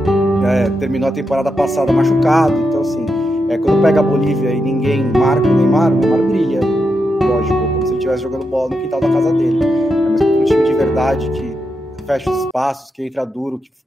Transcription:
Already playing: nylon-string guitar D4
0.05 nylon-string guitar G2 G4
0.36 nylon-string guitar G3
0.65 muted nylon-string guitar stroke
1.27 muted nylon-string guitar stroke
1.57 nylon-string guitar D4 F#4
1.88 nylon-string guitar C3 E4
2.19 nylon-string guitar D4
2.48 nylon-string guitar D4, muted nylon-string guitar stroke
3.07 nylon-string guitar E4, muted nylon-string guitar stroke
3.67 nylon-string guitar B2 D3 G3 B3 G4
3.98 nylon-string guitar B3
4.26 muted nylon-string guitar stroke
4.85 nylon-string guitar A2
5.14 nylon-string guitar B2 F#4
5.44 nylon-string guitar C3 G3 D4 E4
5.74 nylon-string guitar D4
6.02 nylon-string guitar A4, muted nylon-string guitar stroke
6.32 nylon-string guitar E4
6.61 nylon-string guitar G4, muted nylon-string guitar stroke
7.21 nylon-string guitar D2 F#4
7.50 nylon-string guitar F#4
7.81 muted nylon-string guitar stroke
8.41 muted nylon-string guitar stroke
8.71 nylon-string guitar F#4
9.02 nylon-string guitar C3 E4
9.61 nylon-string guitar D4, muted nylon-string guitar stroke
9.91 nylon-string guitar E4
10.21 nylon-string guitar G4, muted nylon-string guitar stroke
10.51 nylon-string guitar A4
10.80 nylon-string guitar D2 F#4
11.10 nylon-string guitar F#4
11.39 muted nylon-string guitar stroke
11.98 muted nylon-string guitar stroke
12.27 nylon-string guitar F#4

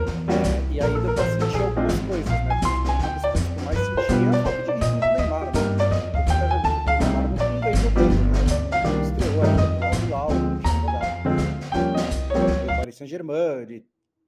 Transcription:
0.06 upright bass E2, brush sweep, snare
0.28 grand piano G3 A#3 C#4 F#4, snare
0.44 upright bass C2, snare, hi-hat pedal
0.80 upright bass A#1, grand piano A#4, brush sweep, snare
0.95 grand piano A4
1.08 grand piano A#4
1.16 upright bass A1, grand piano C5, snare, hi-hat pedal
1.39 grand piano A4, snare
1.52 upright bass A#1, grand piano G#4, brush sweep, snare
1.76 grand piano G#3 C4 D4 F4
1.89 upright bass G#1, snare, hi-hat pedal
2.11 snare
2.25 upright bass A#1, brush sweep, snare
2.30 grand piano F5
2.50 grand piano G#5
2.62 upright bass C2, grand piano C6, snare, hi-hat pedal
2.84 snare
2.89 grand piano G#5
2.99 upright bass D2, brush sweep, snare
3.03 grand piano G5
3.24 grand piano D5
3.35 upright bass F2, snare, hi-hat pedal
3.58 snare
3.71 upright bass G2, brush sweep, snare
3.76 grand piano B4
3.94 grand piano C5, muted upright bass stroke
4.09 upright bass B2, grand piano G3 B3 D4 F4 B4, snare, hi-hat pedal
4.32 grand piano D5, snare
4.45 upright bass C3, grand piano C5, brush sweep, snare
4.68 grand piano D5
4.81 upright bass A#2, grand piano D#5, snare, hi-hat pedal
5.02 grand piano E5, muted upright bass stroke
5.17 upright bass D#2, grand piano D#5, brush sweep, snare
5.42 grand piano G4
5.53 upright bass G2, grand piano G3 A#3 D4 D#4 A#4, snare, hi-hat pedal
5.77 grand piano D5, snare
5.91 upright bass F2, grand piano D#5, brush sweep, snare
6.14 grand piano F5, kick
6.27 upright bass D#2, grand piano G5, snare, hi-hat pedal
6.51 grand piano G#5
6.64 upright bass D2, grand piano A5, brush sweep, snare
6.87 grand piano F5, kick
6.99 upright bass C2, grand piano G3 A3 C4 D#4, snare, hi-hat pedal
7.36 upright bass A#1, brush sweep, snare
7.40 grand piano D5
7.62 grand piano F5
7.73 upright bass G#1, snare, hi-hat pedal
7.96 grand piano F3 G3 B3 D4, snare
8.10 upright bass G1, brush sweep, snare
8.33 snare
8.46 upright bass D2, snare, hi-hat pedal
8.50 grand piano D5
8.71 grand piano F5, snare
8.82 upright bass C2, grand piano D#3 G3 A#3 D4, brush sweep, snare
9.19 upright bass G2, snare, hi-hat pedal
9.42 grand piano D#3 G3 A3 D#4, snare
9.55 upright bass F2, grand piano D#5, brush sweep, snare
9.82 grand piano F5
9.92 upright bass A2, snare, hi-hat pedal
10.03 upright bass F2
10.16 upright bass D#2
10.28 upright bass D2, grand piano D3 F3 G#3 C4, brush sweep, snare
10.64 upright bass D#2, grand piano A#5, snare, hi-hat pedal
10.88 grand piano G#5
11.01 upright bass F2, grand piano F5, brush sweep, snare
11.25 grand piano D3 F3 G#3 C4
11.38 upright bass D2, snare, hi-hat pedal
11.61 snare
11.72 upright bass D#2, grand piano F3 G3 A#3 C#4 G5, brush sweep, snare
11.94 grand piano D#5, snare, ride
12.10 upright bass C2, hi-hat pedal
12.30 grand piano F3 C#5, snare
12.35 grand piano G3 A#3 C4
12.42 grand piano C#5
12.47 upright bass C#2, brush sweep, snare
12.68 grand piano F5, kick

